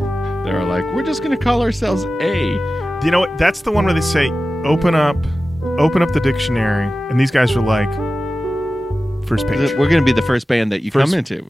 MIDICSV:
0, 0, Header, 1, 4, 480
1, 0, Start_track
1, 0, Time_signature, 4, 2, 24, 8
1, 0, Key_signature, 1, "major"
1, 0, Tempo, 937500
1, 5300, End_track
2, 0, Start_track
2, 0, Title_t, "Flugelhorn"
2, 0, Program_c, 0, 56
2, 8, Note_on_c, 0, 67, 69
2, 242, Note_on_c, 0, 69, 78
2, 249, Note_off_c, 0, 67, 0
2, 720, Note_off_c, 0, 69, 0
2, 963, Note_on_c, 0, 71, 78
2, 1440, Note_on_c, 0, 67, 65
2, 1447, Note_off_c, 0, 71, 0
2, 1799, Note_off_c, 0, 67, 0
2, 1931, Note_on_c, 0, 67, 71
2, 2165, Note_on_c, 0, 69, 61
2, 2173, Note_off_c, 0, 67, 0
2, 2642, Note_off_c, 0, 69, 0
2, 2884, Note_on_c, 0, 71, 80
2, 3370, Note_on_c, 0, 67, 68
2, 3377, Note_off_c, 0, 71, 0
2, 3724, Note_off_c, 0, 67, 0
2, 3803, Note_on_c, 0, 69, 49
2, 3849, Note_on_c, 0, 67, 75
2, 3857, Note_off_c, 0, 69, 0
2, 4094, Note_on_c, 0, 69, 66
2, 4101, Note_off_c, 0, 67, 0
2, 4566, Note_off_c, 0, 69, 0
2, 4804, Note_on_c, 0, 71, 88
2, 5261, Note_off_c, 0, 71, 0
2, 5300, End_track
3, 0, Start_track
3, 0, Title_t, "Upright piano"
3, 0, Program_c, 1, 0
3, 0, Control_c, 1, 64, 127
3, 0, Note_on_c, 1, 55, 50
3, 5, Control_c, 1, 64, 0
3, 109, Control_c, 1, 64, 127
3, 240, Note_on_c, 1, 62, 39
3, 472, Note_off_c, 1, 55, 0
3, 479, Note_on_c, 1, 55, 41
3, 950, Note_off_c, 1, 62, 0
3, 957, Note_on_c, 1, 62, 39
3, 1418, Note_off_c, 1, 55, 0
3, 1897, Note_off_c, 1, 62, 0
3, 1920, Note_on_c, 1, 52, 47
3, 1926, Control_c, 1, 64, 0
3, 2023, Control_c, 1, 64, 127
3, 2159, Note_on_c, 1, 59, 39
3, 2390, Note_off_c, 1, 52, 0
3, 2398, Note_on_c, 1, 52, 43
3, 2872, Note_off_c, 1, 59, 0
3, 2879, Note_on_c, 1, 59, 43
3, 3338, Note_off_c, 1, 52, 0
3, 3818, Note_off_c, 1, 59, 0
3, 3835, Note_on_c, 1, 55, 53
3, 3846, Control_c, 1, 64, 0
3, 3933, Control_c, 1, 64, 127
3, 4082, Note_on_c, 1, 62, 41
3, 4321, Note_on_c, 1, 66, 44
3, 4790, Note_off_c, 1, 62, 0
3, 4798, Note_on_c, 1, 62, 43
3, 5259, Note_off_c, 1, 66, 0
3, 5300, Note_off_c, 1, 55, 0
3, 5300, Note_off_c, 1, 62, 0
3, 5300, End_track
4, 0, Start_track
4, 0, Title_t, "Fingered electric bass"
4, 0, Program_c, 2, 33
4, 0, Note_on_c, 2, 31, 71
4, 697, Note_off_c, 2, 31, 0
4, 717, Note_on_c, 2, 31, 62
4, 1057, Note_off_c, 2, 31, 0
4, 1195, Note_on_c, 2, 30, 64
4, 1896, Note_off_c, 2, 30, 0
4, 1915, Note_on_c, 2, 28, 76
4, 2616, Note_off_c, 2, 28, 0
4, 2638, Note_on_c, 2, 28, 73
4, 2978, Note_off_c, 2, 28, 0
4, 3117, Note_on_c, 2, 31, 68
4, 3577, Note_off_c, 2, 31, 0
4, 3835, Note_on_c, 2, 31, 77
4, 4536, Note_off_c, 2, 31, 0
4, 4557, Note_on_c, 2, 31, 74
4, 4897, Note_off_c, 2, 31, 0
4, 5034, Note_on_c, 2, 30, 68
4, 5300, Note_off_c, 2, 30, 0
4, 5300, End_track
0, 0, End_of_file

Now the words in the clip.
They were like, we're just going to call ourselves A. Do you know what? That's the one where they say open up, open up the dictionary, and these guys are like, first page. We're going to be the first band that you First- come into.